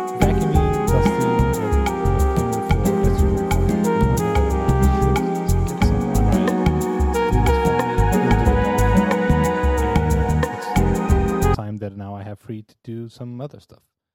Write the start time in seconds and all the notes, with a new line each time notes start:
Already playing: F#3 A#3 B3 D#4 F#4
0.08 cabasa
0.20 F1 F3 G#3 C4 D#4 G4, cabasa, low woodblock
0.41 cabasa
0.53 F1 F3 G#3 C4 D#4 G#4 G5, kick, cabasa
0.73 cabasa
0.87 F1 A#4, cabasa
1.03 F3 G#3 C4 D#4, high conga, cabasa, low woodblock
1.08 F4
1.21 cabasa
1.39 C2, high conga, cabasa
1.54 G#4, cabasa
1.72 kick, cabasa
1.86 G4, cabasa, low woodblock
2.04 F1, cabasa
2.19 kick, cabasa
2.36 high conga, low conga, cabasa
2.53 cabasa
2.69 F1, low conga, cabasa, low woodblock
2.84 F3 G#3 C4 D#4 G4, cabasa
3.03 F1, cabasa
3.17 F1 F3 G#3 C4 D#4 G4, kick, cabasa
3.37 cabasa
3.51 F1, cabasa, low woodblock
3.67 F3 G#3 C4 D#4, high conga, cabasa
3.72 F4
3.84 A#4, cabasa
4.01 C2, high conga, cabasa
4.17 G#4, low conga, cabasa
4.35 kick, cabasa, low woodblock
4.50 G4, kick, cabasa
4.68 C2, high conga, cabasa
4.80 F3 G#3 C4 D#4, kick, cabasa
4.85 G4
5.01 C2, cabasa
5.16 cabasa, low woodblock
5.35 cabasa
5.48 F1, cabasa
5.68 cabasa
5.80 G#1 F#3 A#3 B3 D#4 G#4 F#5 G#5 A#5, kick, cabasa, low woodblock
6.01 cabasa
6.14 G#1, cabasa
6.30 F#3 A#3 B3 D#4, high conga, cabasa
6.36 F#4
6.43 G#4
6.48 F#4, cross-stick, cabasa
6.66 D#2, high conga, cabasa, low woodblock
6.81 cabasa
6.99 kick, cabasa
7.14 A#4, cabasa
7.32 G#1, cabasa
7.46 A#4, kick, cabasa, low woodblock
7.65 high conga, low conga, cabasa
7.79 cross-stick, cabasa
7.97 G#1, low conga, cabasa
8.11 F#3 A#3 B3 D#4 G#4, cabasa
8.30 G#1, cabasa, low woodblock
8.44 G#1 F#3 G#3 B3 D#4 G#4 B4, kick, cabasa
8.64 cabasa
8.78 G#1, cabasa
8.94 F#3 G#3 B3 D#4, high conga, cabasa
8.99 F#4
9.06 C#5
9.11 B4, cross-stick, cabasa, low woodblock
9.29 D#2, high conga, cabasa
9.44 low conga, cabasa
9.63 kick, cabasa
9.77 A#4, kick, cabasa
9.95 D#2, high conga, cabasa, low woodblock
10.10 kick, cabasa
10.28 D#2, cabasa
10.43 cross-stick, cabasa
10.62 cabasa
10.75 F1 F3 G#3 C4 D#4 G4 G5 D#6, cabasa, low woodblock
10.95 cabasa
11.08 F1 F3 G#3 C4 D#4 G4, kick, cabasa
11.28 cabasa
11.41 F1 G#4, cabasa